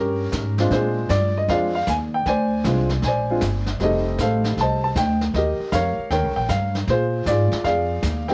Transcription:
Already playing: G2 C#4 G4 A#4
0.32 G#2, kick, snare, hi-hat pedal
0.58 G#3 C4 D4 F4, snare
0.70 A#2 F4 G#4 C5, brush sweep, kick, snare
1.09 G2 D5, kick, snare, hi-hat pedal
1.38 D#5
1.48 F2 G#3 C4 D4 F4 G#4 D5 F5, brush sweep, kick, snare
1.75 F5
1.87 D#2 G#5, kick, snare, hi-hat pedal
2.14 G5
2.26 D2 C5 D5 G#5, brush sweep, kick, snare
2.64 C2 G#3 C4 D4 F4, kick, snare, hi-hat pedal
2.89 snare
3.02 A#1 G#5, brush sweep, kick, snare
3.07 C5 D5
3.30 G#3 C4 D4 F4
3.41 G1, kick, snare, hi-hat pedal
3.66 snare
3.80 F1 G3 A3 C4 D#4 D#5, brush sweep, kick, snare
3.84 G4 A4
4.18 A1 A4 C5 F5, kick, snare, hi-hat pedal
4.44 snare
4.57 C2 A5, brush sweep, kick, snare
4.62 C5 D#5
4.84 A5
4.96 D2 G5, kick, snare, hi-hat pedal
5.21 snare
5.34 D#2 A#4 D#5, brush sweep, kick, snare
5.38 G4
5.59 muted upright bass stroke
5.72 F2 A#4 C#5 F5, kick, snare, hi-hat pedal
5.98 muted upright bass stroke
6.10 D#2 A#4 C#5 G5, brush sweep, kick, snare
6.24 C#2
6.36 A#1 G5
6.49 G2 F5, kick, snare, hi-hat pedal
6.75 snare
6.87 A#2 F4 C5, brush sweep, kick, snare
6.92 G#4
7.26 G#2 F4 D5, kick, snare, hi-hat pedal
7.30 G#4
7.51 muted upright bass stroke, snare
7.64 F2 G#4 D5 F5, brush sweep, kick, snare
8.02 D#2, kick, snare, hi-hat pedal
8.28 A3 C4 D#4 G4 G5, snare

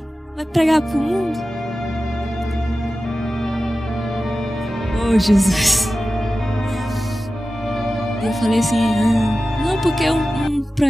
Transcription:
0.52 A#2 A#3 F4 D5
1.39 G3 F5
2.24 A3
2.64 A#3
3.04 A#3 G4 D#5
3.46 D5
3.85 A#2 A3 F4 D5
4.27 D#4
4.68 G3 C5
5.10 D#5
5.50 A3 G4
5.94 F4
6.39 C4 D#4 D#5
7.31 A#2 D4 F4 D5
8.28 D4 F4 A#5
9.15 C3 D#4 F4 A5
10.43 G5

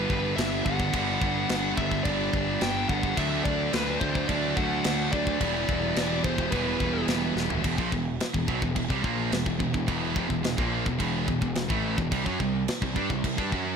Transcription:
Already playing: G2 D3 G3 B3 D4 B4
0.00 D4
0.07 G1 B3 D4, kick
0.14 B3 D4
0.23 B3 D4
0.30 B3 D4
0.36 G1 G2 D3 G3 B3 D4 E5, snare, crash
0.45 B3 D4
0.53 B3 D4
0.61 B3 D4 F#5
0.66 G1 G2 D3 G3 B3, kick
0.70 D4
0.76 B3 D4, kick
0.84 B3 D4
0.93 G1 G2 D3 G3 B3 D4, kick, crash
1.01 B3 D4
1.08 B3 D4
1.16 B3 D4
1.21 G1 B3 D4, kick
1.31 B3 D4
1.39 B3 D4
1.47 G1 G2 B3 D4, snare, crash
1.51 D3 G3 B3
1.55 D4
1.62 B3 D4
1.71 B3 D4
1.77 G1 G2 D3 G3 B3 D4 E5, kick
1.86 B3 D4
1.91 B3 D4, kick
2.00 B3 D4 D5
2.05 G1 G2 D3 G3 B3, kick, crash
2.10 D4
2.16 B3 D4
2.24 B3 D4
2.31 G1 B3 D4, kick
2.39 B3 D4
2.47 B3 D4
2.55 B3 D4
2.61 G1 G2 D3 G3 B3 D4 G5, snare, crash
2.70 B3 D4
2.78 B3 D4
2.85 G2 B3 D4 F#5
2.89 G1 D3 G3 B3, kick
2.94 D4
3.01 B3 D4, kick
3.08 B3 D4
3.17 D2 D3 F#3 A3 D4 E5, kick, crash
3.25 A3 D4
3.32 A3 D4
3.40 A3 D4 D5
3.45 D2 A3 D4, kick
3.56 A3 D4
3.64 A3 D4
3.72 D2 D3 F#3 A3 D4 B4, snare, crash
3.80 A3 D4
3.87 A3 D4
3.94 A3 D4
4.01 D2 D3 F#3 A3 D4 C5, kick
4.10 A3 D4
4.15 A3 D4, kick
4.26 D2 D3 A3 D4 D5, kick, crash
4.30 F#3 A3
4.34 D4
4.42 A3 D4
4.49 A3 D4
4.56 D2 A3 D4 F#5, kick
4.64 A3 D4
4.71 A3 D4
4.79 A3 D4
4.84 D2 D3 F#3 A3 D4, snare, crash
4.95 A3 D4
5.02 A3 D4
5.11 D2 D3 F#3 A3 D4 D5, kick
5.18 A3 D4
5.26 A3 D4, kick
5.33 A3 D4
5.39 E1 E2 B2 E3 G3 B3 E4, kick, crash
5.47 B3 E4
5.56 B3 E4
5.63 B3 E4
5.69 E1 B3 E4, kick
5.78 B3 E4
5.87 B3 E4
5.94 E1 E3 G3 B3 E4, snare, crash
6.02 B3 E4
6.09 B3 E4
6.18 B3 E4
6.24 E3 G3 B3 E4 C5, kick
6.33 B3 E4
6.38 B3 E4, kick
6.48 E2 E3 B3 E4 B4, crash
6.52 E1 B2 G3, kick
6.57 B3 E4
6.63 B3 E4
6.70 B3 E4
6.79 E1 B3 E4, kick
6.87 B3 E4
6.95 B3 E4
7.02 B3 E4
7.08 E1 E3 G3 B3 E4, snare, crash
7.17 B3 E4
7.26 B3 E4
7.32 B3 E4
7.36 E1 E3 G3, snare
7.40 B3 E4
7.48 B3 E4, floor tom
7.56 B3 E4
7.64 E1 E2 B2, kick, crash
7.76 A#1 A#2 F3, kick
7.92 E1 E2 B2, kick
8.20 snare, crash
8.34 E1 E2 B2, kick
8.46 B1 B2 F#3, kick
8.60 E1 E2 B2, kick
8.75 E1 E2 B2, kick, crash
8.88 C2 C3 G3, kick
9.03 A#1 A#2 F3 A#3, kick
9.31 E1 E2 B2, snare, crash
9.46 E1 E2 B2, kick
9.60 E1 E2 B2, kick
9.74 E1 E2 B2, kick
9.88 E1 E2 B2 E3, kick, crash
10.16 F1 F2 C3, kick
10.30 E1 E2 B2, kick
10.44 E1 E2 B2, snare, crash
10.58 A#1 A#2 F3 A#3, kick
10.85 E1 E2 B2, kick
10.99 E1 E2 B2 E3, kick, crash
11.27 E1 E2 B2, kick
11.41 E1 E2 B2, kick
11.55 snare, crash
11.68 A1 A2 E3 A3, kick
11.98 E1 E2 B2, kick
12.11 C2 C3 G3, kick, crash
12.25 F#2 F#3 C#4, kick
12.40 C2 C3 G3, kick
12.68 snare, crash
12.82 C2 C3 G3, kick
12.96 G2 G3 D4, kick
13.10 C2 C3 G3, kick
13.24 C2 C3 G3, kick, crash
13.37 G2 G3 D4, kick
13.51 F#2 F#3 C#4 F#4, kick

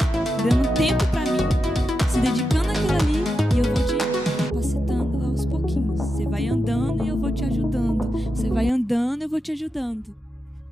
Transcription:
Already playing: C#3 A3 B3 E4 E5
0.01 A3, kick, clap, closed hi-hat
0.14 A1 E4, closed hi-hat
0.26 A3, open hi-hat
0.39 A3, closed hi-hat
0.51 B1 D#3 F#3 F#4 D#5, kick, closed hi-hat
0.64 B3, closed hi-hat
0.76 B3, open hi-hat
0.89 B1 D#4, closed hi-hat
1.01 B3, kick, clap, closed hi-hat
1.14 B3, closed hi-hat
1.26 B3 D#5, open hi-hat
1.39 F#1 F#4, closed hi-hat
1.51 B3, kick, closed hi-hat
1.64 E4, closed hi-hat
1.76 F#1 B3, kick, open hi-hat
1.89 E4, closed hi-hat
2.01 B3, kick, clap, closed hi-hat
2.14 B1 F#4, closed hi-hat
2.26 B3, open hi-hat
2.39 B3, closed hi-hat
2.51 G#1 G#3 D#4 G#4, kick, closed hi-hat
2.64 G#3, closed hi-hat
2.76 G#3, clap, open hi-hat
2.89 G#1 C#4, closed hi-hat
3.01 G#3, kick, clap, closed hi-hat
3.14 G#3, closed hi-hat
3.26 G#3, open hi-hat
3.39 G#2 D#4, closed hi-hat
3.51 G#3 B4, kick, closed hi-hat
3.64 C#4, closed hi-hat
3.76 D#1 G#3, kick, open hi-hat
3.89 E4, closed hi-hat
4.01 G#3, clap, closed hi-hat
4.14 F#4, closed hi-hat
4.26 G#3, snare, open hi-hat
4.39 G#3, snare, closed hi-hat
4.51 C#2 C#3 E3 G#3 E4 G#4
4.64 C#4
4.76 C#4, closed hi-hat
4.89 F#4, closed hi-hat
5.01 C#4, clap, closed hi-hat
5.14 C#4, closed hi-hat
5.26 C#4, closed hi-hat
5.39 G#4, closed hi-hat
5.51 C#4, closed hi-hat
5.64 F#4, closed hi-hat
5.76 C#4, closed hi-hat
5.89 F#4, closed hi-hat
6.01 C#4, clap, closed hi-hat
6.14 G#4, closed hi-hat
6.26 C#4, closed hi-hat
6.39 C#4, closed hi-hat
6.51 A1 C#3 A3 B3 E4, closed hi-hat
6.64 A3, closed hi-hat
6.76 A3, closed hi-hat
6.89 E4, closed hi-hat
7.01 A3, clap, closed hi-hat
7.14 A3, closed hi-hat
7.26 A3, closed hi-hat
7.39 E4, closed hi-hat
7.51 A3, closed hi-hat
7.64 D#4, closed hi-hat
7.76 A3, closed hi-hat
7.89 D#4, closed hi-hat
8.01 A3, clap, closed hi-hat
8.14 E4, closed hi-hat
8.26 A3, closed hi-hat
8.39 A3, closed hi-hat
8.51 B1 D#3 F#3 F#4, closed hi-hat
8.64 B3, closed hi-hat

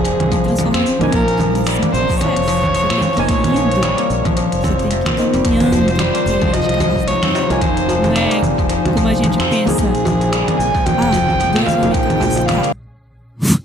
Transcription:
Already playing: F1 F3 G3 A#3 C4 D#4 G#4 G#5
0.04 F3, closed hi-hat, shaker
0.20 C2, closed hi-hat, low conga
0.32 F3, kick, shaker
0.48 shaker
0.58 F3, closed hi-hat, low conga, shaker
0.74 F2 C4, finger snap, closed hi-hat, shaker
0.86 shaker
0.99 C2 F3 A#3 D#4, closed hi-hat, low conga, shaker
1.03 G#5
1.12 A#1 F3 A#4, kick, closed hi-hat, shaker
1.28 closed hi-hat, shaker
1.39 F3, low conga, shaker
1.55 closed hi-hat, shaker
1.66 G3, finger snap, closed hi-hat, shaker
1.82 A#3, closed hi-hat, low conga, shaker
1.93 A#1 C5, shaker
2.10 A#1 F3, kick, shaker
2.20 F3 C#5, closed hi-hat, low conga, shaker
2.36 F1, closed hi-hat
2.48 F3, shaker
2.64 kick, low conga, shaker
2.75 F3, closed hi-hat, shaker
2.90 A#2 C4, finger snap, closed hi-hat
3.01 low conga, shaker
3.15 F1 F3 A#3 D#4, closed hi-hat, shaker
3.19 G#5
3.28 A#1 F3 C#5, kick, closed hi-hat, shaker
3.44 closed hi-hat, low conga, shaker
3.56 F3, shaker
3.71 closed hi-hat, shaker
3.83 G3, finger snap, closed hi-hat, low conga, shaker
3.98 A#3, closed hi-hat, shaker
4.10 A#1, shaker
4.25 A#1 F3, kick, closed hi-hat, low conga, shaker
4.37 F3, closed hi-hat, shaker
4.52 F1, closed hi-hat, shaker
4.64 C4, kick, low conga, shaker
4.79 closed hi-hat, shaker
4.91 C3, closed hi-hat, shaker
5.06 A#2 C4, finger snap, kick, closed hi-hat, low conga
5.16 F3 A#3 D#4, shaker
5.34 F1 G3, closed hi-hat, shaker
5.45 F1 C3 F3 D#4 F4 C5, kick, closed hi-hat, shaker
5.60 closed hi-hat, low conga, shaker
5.72 F3, djembe tone, djembe bass, shaker
5.88 closed hi-hat, djembe slap, shaker
5.99 G3, finger snap, closed hi-hat, low conga, shaker
6.15 A#3, closed hi-hat, shaker
6.26 F1, shaker
6.41 F1 F3, kick, low conga, shaker
6.53 F3 D#5, closed hi-hat, djembe bass, shaker
6.69 C2, closed hi-hat
6.80 F3, djembe bass, low conga, shaker
6.96 kick, djembe slap, djembe tone, shaker
7.08 F3 C#5, closed hi-hat, shaker
7.23 F2 C4, finger snap, closed hi-hat, low conga
7.35 djembe slap, shaker
7.48 C2 F3 A#3 D#4, closed hi-hat, djembe tone, shaker
7.52 G#5
7.61 F1 F3 C5 G#5, kick, closed hi-hat, low conga, shaker
7.77 closed hi-hat, shaker
7.88 F3, djembe tone, djembe bass, shaker
8.04 closed hi-hat, djembe slap, low conga, shaker
8.16 G3, finger snap, closed hi-hat, shaker
8.31 A#3, closed hi-hat, shaker
8.42 F1, low conga, shaker
8.58 F1 F3, kick, shaker
8.69 F3, closed hi-hat, shaker
8.85 C2, closed hi-hat, low conga, djembe bass
8.97 F3, kick, shaker
9.13 shaker
9.24 F3, closed hi-hat, low conga, shaker
9.40 F2 C4, finger snap, closed hi-hat, djembe tone, shaker
9.52 shaker
9.65 C2 F3 A#3 D#4, closed hi-hat, djembe slap, djembe tone, low conga, shaker
9.69 G#4
9.78 A#1 C#3 F3 A#3 F4 G#4, kick, closed hi-hat, shaker
9.95 closed hi-hat, shaker
10.05 F3, djembe tone, djembe bass, low conga, shaker
10.21 closed hi-hat, djembe slap, shaker
10.32 G3, finger snap, closed hi-hat, shaker
10.48 A#3, closed hi-hat, low conga, shaker
10.58 A#1 G#5, shaker
10.74 A#1 F3, kick, shaker
10.86 F3 G5, closed hi-hat, djembe bass, low conga, shaker
11.01 F1, closed hi-hat
11.12 F3, djembe bass, shaker
11.28 kick, djembe slap, djembe tone, low conga, shaker
11.40 F3, closed hi-hat, shaker
11.55 A#2 C4, finger snap, closed hi-hat
11.66 F5, djembe slap, low conga, shaker
11.81 F1 F3 A#3 D#4, closed hi-hat, djembe tone, shaker
11.85 G#4
11.93 A#1 C3 F3 G5, kick, closed hi-hat, shaker
12.10 closed hi-hat, low conga, shaker
12.21 F3, djembe tone, djembe bass, shaker
12.36 closed hi-hat, djembe slap, shaker
12.47 G3 F5, finger snap, closed hi-hat, low conga, shaker
12.63 A#3, closed hi-hat, shaker

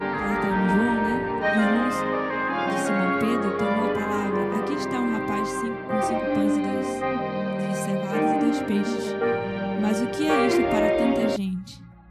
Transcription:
Already playing: G1 G2 D3 G3 A#3 D4 G4 A#4 D5 G5 A#5
0.13 D3 A#3 D4 F4 G4 G#4 D5
0.31 A#1 A#2 D3 G3 A#3 D4 G4 A#4
0.48 D3 A#3 D4 D#4 G4
0.68 A#1 A#2 A#4
0.86 D3 A#3 D4 G4 D5
1.04 A#1 A#2 G5
1.21 D3 A#3 D4 G4 D5
1.40 G#1 G#2 G#3 C4 G#4 D#5 G5 C6
1.58 G#3 C4 D#4 G#4 D5 F5
1.76 G#1 G#2 C5 D#5
1.94 G#3 C4 D#4 G#4 D#5
2.12 G#1 G#2 A#4 D5 G#5
2.30 G#3 C4 D#4 G#4 C5 D#5
2.48 F1 F2 G#3 C#4 G#4 F5 G#5 C#6
2.66 G#3 C#4 G#4 D#5 G5
2.85 F1 F2 C#5 F5
3.03 G#3 C#4 G#4
3.21 F1 F2 C5 D#5 G#5
3.40 G#3 C#4 G#4 A#4 C#5
3.58 G1 G2 G#3 B3 G#4 D5 F5 B5
3.76 G3 B3 D4 G#4 B4 D5
3.94 G#1 G#2 D#3 C4 D#4 G#4 C5 C6
4.13 D#3 C4 D#4 G4 G#4 A#4 C5
4.23 G#4 C5
4.32 G1 G2 F3 G3 B3 F4 G4 B4 D5 B5
4.51 F3 G3 B3 F4 G4 C5 D#5
4.62 B4 D5
4.70 C2 C3 D#3 G3 C4 D#4 G4 C5 C6
4.90 D#3 G3 C4 G4
5.10 C2 C3 G4
5.30 D#3 G3 C4 G4 C5
5.50 C2 C3 D#5
5.69 D#3 G3 C4 G4 C5
5.89 C2 C3 G4 C5 D#5 G5
6.08 C4 D#4 C5 D#5 G5
6.27 C2 D4 G4
6.45 C5 D#5 G5
6.63 C2 C4 G4 C5 D#5
6.82 A#3 C5 D#5 G5
7.00 D#2 D#3 C4 G4 C5 D#5 G5
7.19 G3 D#4 C5 D#5 G5
7.38 D#2 C5
7.57 C5 D#5 G5
7.75 D#2 G5
7.93 C5 D#5 G5
8.12 G1 G2 D#4 G4 A#4 D5 G5
8.30 A#3 D4 A#4 D5 G5
8.48 G1 C4 G4
8.66 G#3 A#4 D5 G5
8.85 G1 A#3 G4 A#4 D5
9.03 G#3 A#4 D5 G5
9.21 A#1 A#2 A#3 G4 A#4 D5 G5
9.38 G3 A#4 D5 G5
9.57 A#1 G4
9.75 D4 A#4 D5 G5
9.93 A#1 D5
10.11 G4 A#4 D5 G5
10.29 A#1 A#2 G4 A#4 C#5 F5
10.47 G3 F4 A#4 C#5 F5
10.65 A#1 D#4 F4
10.84 G4 A#4 C#5 F5
11.02 A#1 C#4 C#5
11.20 C4 G4 A#4 C#5 F5

